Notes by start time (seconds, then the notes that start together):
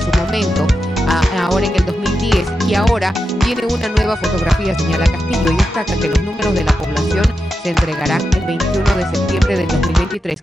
Already playing: F#1 G#3 B3 E4 F#4 D#5
0.01 closed hi-hat, cabasa
0.14 F#4 E5, kick, clap, closed hi-hat, cabasa
0.28 E2 F#5, closed hi-hat
0.41 F#2 F#3 B3 E4 G#4 C#5, open hi-hat, cabasa
0.55 F#2 C#5, closed hi-hat, cabasa
0.69 A#4 B4, kick, closed hi-hat, cabasa
0.83 closed hi-hat
0.96 F#1 F#3 B3 E4 A#4 F#5, open hi-hat, cabasa
1.10 E2, closed hi-hat, cabasa, high woodblock
1.23 F#4, kick, clap, closed hi-hat, cabasa
1.38 F#4, closed hi-hat
1.50 F#1 F#3 B3 E4 G#4, open hi-hat, cabasa
1.65 C#5, closed hi-hat, cabasa
1.78 F#2 F#4 G#4, kick, closed hi-hat, cabasa
2.05 F#1 F#3 B3 E4 G#4 C#5, open hi-hat, cabasa, high woodblock
2.20 closed hi-hat, cabasa
2.33 F#4, kick, clap, closed hi-hat, cabasa
2.46 E2 F#5, closed hi-hat
2.59 F#2 F#3 B3 E4 G#4, open hi-hat, cabasa, high woodblock
2.74 F#2 C#5, closed hi-hat, cabasa
2.87 A#4, kick, closed hi-hat, cabasa
3.02 closed hi-hat
3.14 F#3 B3 E4 G#4 F#5, open hi-hat, cabasa
3.28 F#3 B3 E4 G#4, closed hi-hat, cabasa
3.42 F#4, kick, clap, closed hi-hat, cabasa
3.56 F#4, closed hi-hat
3.69 E2 G#3 E4 F#4 D#6, open hi-hat, cabasa
3.83 B4, closed hi-hat, cabasa
3.97 E2 E4 F#5, kick, closed hi-hat, cabasa
4.23 E1 F#3 D#4 E4 G#4 B4 D#5, open hi-hat, cabasa, high woodblock
4.38 closed hi-hat, cabasa
4.51 E4 E5, kick, clap, closed hi-hat, cabasa
4.65 B1 E5, closed hi-hat
4.78 E2 F#3 E4 G#4 C#5, open hi-hat, cabasa
4.92 E2 B4, closed hi-hat, cabasa
5.06 G#4 B4, kick, closed hi-hat, cabasa
5.20 closed hi-hat
5.32 E1 F#3 D#4 E4 A#4 B4 E5, open hi-hat, cabasa
5.47 B1, closed hi-hat, cabasa, high woodblock
5.60 E4, kick, clap, closed hi-hat, cabasa
5.74 E4, closed hi-hat
5.87 E1 F#3 D#4 E4 G#4, open hi-hat, cabasa
6.01 B4, closed hi-hat, cabasa
6.15 E2 E4, kick, closed hi-hat, cabasa
6.41 E1 F#3 D#4 E4 G#4 B4, open hi-hat, cabasa, high woodblock
6.56 closed hi-hat, cabasa
6.69 E4, kick, clap, closed hi-hat, cabasa
6.83 B1 E5, closed hi-hat
6.96 E2 F#3 D#4 E4 G#4, open hi-hat, cabasa, high woodblock
7.10 E2 B4, closed hi-hat, cabasa
7.24 G#4, kick, closed hi-hat, cabasa
7.38 closed hi-hat
7.51 E5, open hi-hat, cabasa
7.65 closed hi-hat, cabasa
7.78 E4, kick, clap, closed hi-hat, cabasa
7.92 E4, closed hi-hat
8.05 C#3 F#3 B3 E4 G#4, open hi-hat, cabasa
8.19 B4, closed hi-hat, cabasa
8.32 F#2 B3 F#4 F#5, kick, closed hi-hat, cabasa
8.60 F#1 F#3 B3 E4 G#4 C#5 D#5, open hi-hat, cabasa, high woodblock
8.74 closed hi-hat, cabasa
8.87 F#4 E5, kick, clap, closed hi-hat, cabasa
9.01 E2 F#5, closed hi-hat
9.14 F#2 F#3 B3 E4 G#4 C#5, open hi-hat, cabasa
9.28 F#2 C#5, closed hi-hat, cabasa
9.42 A#4 B4, kick, closed hi-hat, cabasa
9.56 closed hi-hat
9.68 F#1 F#3 B3 E4 A#4 F#5, open hi-hat, cabasa
9.82 E2, closed hi-hat, cabasa, high woodblock
9.96 F#4, kick, clap, closed hi-hat, cabasa
10.10 F#4, closed hi-hat